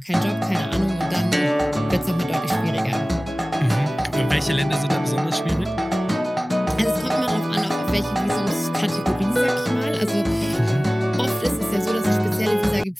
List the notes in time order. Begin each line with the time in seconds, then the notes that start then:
0.14 A2 G#3 C#4 E4 A4 C#5 E5 G#5, pandeiro, tamborim, shaker, surdo
0.29 C#5 E5 G#5, pandeiro, shaker
0.42 muted cavaquinho stroke, pandeiro, tamborim, shaker
0.55 G#3 C#4 E4 C#5 E5 G#5, pandeiro, tamborim, shaker
0.72 E3, pandeiro, shaker, surdo
0.88 C#5 E5 G#5, pandeiro, shaker
1.01 G#3 C#4 E4 A4 C#5 E5 G#5, pandeiro, tamborim
1.14 A2 C#5 E5 G#5, pandeiro, tamborim, shaker
1.32 D3 A3 C#4 F#4 A4 C#5 D5, pandeiro, shaker, surdo
1.47 C#5 D5, pandeiro, shaker
1.51 A4
1.59 muted cavaquinho stroke, pandeiro, tamborim, shaker, surdo
1.73 A2 A3 C#4 F#4 C#5 D5, pandeiro, shaker
1.77 A4
1.90 A2 B2, pandeiro, tamborim, shaker, surdo
2.07 A4 C#5 D5, pandeiro, shaker
2.19 A3 C#4 F#4 A4 C#5 D5, pandeiro, shaker
2.33 A4 C#5 D5, pandeiro, tamborim, shaker
2.50 A2 G#3 C#4 E4 A4 C#5 E5 G#5, pandeiro, tamborim, shaker, surdo
2.66 C#5 E5 G#5, pandeiro, shaker
2.78 muted cavaquinho stroke, pandeiro, tamborim, shaker
2.93 G#3 C#4 E4 C#5 E5 G#5, pandeiro, tamborim, shaker
3.10 E3, pandeiro, shaker, surdo
3.26 G#3 C#4 E4 C#5 E5 G#5, pandeiro, shaker
3.39 A4 C#5 E5 G#5, pandeiro, tamborim, shaker
3.52 E3 G3 D4 E4 C#5 E5 G#5, pandeiro, tamborim, shaker
3.70 B2 D4 G4 B4 E5, pandeiro, shaker, surdo
3.86 G4 B4 E5, pandeiro, shaker
3.98 muted cavaquinho stroke, pandeiro, tamborim, surdo
4.13 D3 G3 D4 E4 G4 B4 E5, pandeiro, shaker
4.31 B2 C#3, pandeiro, tamborim, shaker, surdo
4.45 G3 E4 G4 B4 E5, pandeiro, shaker
4.59 D4 G4 B4 E5, pandeiro, shaker
4.72 G4 B4 E5, pandeiro, tamborim, shaker
4.89 D3 F#3 A3 E4 F#4 A4 D5 E5, pandeiro, tamborim, shaker, surdo
5.06 A4 D5 E5, pandeiro, shaker
5.18 muted cavaquinho stroke, pandeiro, tamborim
5.30 F#3 A3 E4 D5 E5, pandeiro, tamborim, shaker
5.34 A4
5.49 A2, pandeiro, shaker, surdo
5.65 A4 D5 E5, pandeiro, shaker
5.77 F#3 A3 E4 F#4 A4 D5 E5, pandeiro, tamborim
5.92 F#3 A4 D5 E5, pandeiro, tamborim, shaker
6.08 B2 F#3 A3 D#4 A4 B4 D#5, pandeiro, shaker, surdo
6.24 A4 B4 D#5, pandeiro, shaker
6.37 muted cavaquinho stroke, pandeiro, tamborim
6.50 F#3 A3 D#4 A4 B4 D#5, pandeiro, shaker
6.67 F#2 D#3, pandeiro, tamborim, shaker, surdo
6.83 A4 B4 D#5, pandeiro, shaker
6.95 F#3 A3 D#4 A4 B4 D#5, pandeiro, shaker
7.10 A4 B4 D#5, pandeiro, tamborim, shaker
7.28 E3 B3 D4 E4 G#4 B4 D5, pandeiro, tamborim, shaker, surdo
7.43 G#4 B4 D5, pandeiro, shaker
7.57 muted cavaquinho stroke, pandeiro, tamborim, shaker
7.70 B3 D4 G#4 B4 D5, pandeiro, tamborim, shaker
7.88 B2, pandeiro, shaker, surdo
8.03 G#4 B4 D5, pandeiro, shaker
8.16 E4 G#4 B4 D5, pandeiro, tamborim, shaker
8.28 B2 B3 D4 G#4 B4 D5, pandeiro, tamborim, shaker
8.47 E3 E4 G#4 B4 D5, pandeiro, shaker, surdo
8.63 G#4 B4 D5, pandeiro, shaker
8.75 B3 D4 G#4, muted cavaquinho stroke, pandeiro, tamborim, shaker
8.88 B2 G#4 B4 D5, pandeiro, shaker
9.05 B2 B3 D4 G#4, pandeiro, tamborim, shaker, surdo
9.22 G#4 B4 D5, pandeiro, shaker
9.35 E4 G#4 B4 D5, pandeiro
9.48 G#4 B4 D5, pandeiro, tamborim, shaker
9.65 A2 C#4 E4 A4 C#5 E5 G#5, pandeiro, shaker, surdo
9.81 C#5 E5 G#5, pandeiro, shaker
9.94 muted cavaquinho stroke, pandeiro
10.07 G#3 C#4 E4 C#5 E5 G#5, pandeiro, shaker
10.25 A2 E3, pandeiro, shaker, surdo
10.41 G#3 C#4 E4 C#5 E5 G#5, pandeiro, shaker
10.53 E3 F#4 A4 C#5 E5 G#5, pandeiro, shaker
10.67 F#3 C#4 D4 C#5 E5 G#5, pandeiro, shaker
10.83 A2 F#4 A4 C#5, pandeiro, shaker, surdo
10.87 D5
11.01 A4 C#5 D5, pandeiro, shaker
11.12 F#3 C#4 D4, muted cavaquinho stroke, pandeiro
11.27 A4 C#5 D5, pandeiro, shaker
11.43 A2 F#3 A3 C#4 D4, pandeiro, shaker, surdo
11.60 F#3 C#4 D4 E4 A4 C#5 D5, pandeiro, shaker
11.73 F#4 A4 C#5 D5, pandeiro
11.87 A4 C#5 D5, pandeiro, shaker
12.04 G#2 F#3 C4 D#4 G#4 C5 F#5, pandeiro, shaker, surdo
12.20 G#4 C5 F#5, pandeiro, shaker
12.32 F#3 C4 D#4, muted cavaquinho stroke, pandeiro
12.46 G#4 C5 F#5, pandeiro, shaker
12.63 G#2 D#3, pandeiro, shaker, surdo
12.79 F#3 C4 D#4 C5 F#5, pandeiro, shaker